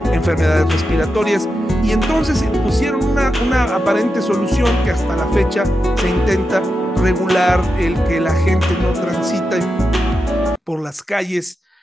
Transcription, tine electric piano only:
X:1
M:4/4
L:1/8
Q:"Swing 16ths" 1/4=91
K:Bdor
V:1 name="Tine electric piano"
[F,B,EG]3 [F,B,EG]4 [F,B,EG] | [F,B,EA]3 [F,B,EA]2 [F,B,EA]3 | [F,B,EA]3 [F,B,EA]4- [F,B,EA] | [F,B,EG]3 [F,B,EG]2 [F,B,EG]3 |]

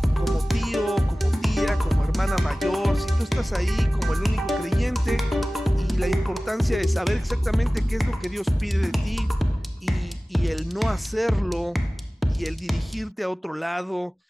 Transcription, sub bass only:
X:1
M:4/4
L:1/16
Q:"Swing 16ths" 1/4=128
K:Cdor
V:1 name="Sub bass" clef=bass
G,,,2 G,,, F,,, z6 D,, z2 D,,, D,, D,,, | G,,,2 G,,, F,,, z6 D,, z2 D,,, D,, D,,, | G,,,2 G,,, F,,, z6 C,, G,,,2 B,,, z2 | G,,,2 G,,, F,,, z6 D,, z2 D,,, D,, D,,, |
G,,,2 G,,, F,,, z6 D,, z2 D,,, D,, D,,, | z16 | z16 |]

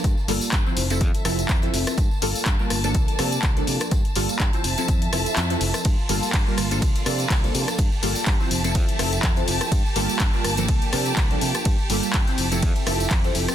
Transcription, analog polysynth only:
X:1
M:4/4
L:1/16
Q:"Swing 16ths" 1/4=124
K:Gdor
V:1 name="Analog polysynth"
z2 [G,B,FA]2 z [F,CEc]2 [F,CEA]3 [F,CEA]3 [F,CEA]3 | z2 [G,B,FA]2 z [G,B,FB]2 [F,B,DA]3 [F,B,DA]3 [F,B,DA]3 | z2 [G,B,FA]2 z [F,CEc]2 [F,CEA]3 [F,CEA]3 [F,CEA]3 | z2 [G,B,FA]2 z [G,B,FB]2 [F,B,DA]3 [F,B,DA]3 [F,B,DA]3 |
z2 [G,B,FA]2 z [F,CEc]2 [F,CEA]3 [F,CEA]3 [F,CEA]3 | z2 [G,B,FA]2 z [G,B,FB]2 [F,B,DA]3 [F,B,DA]3 [F,B,DA]3 | z2 [G,B,FA]2 z [F,CEc]2 [F,CEA]3 [F,CEA]3 [F,CEA]3 |]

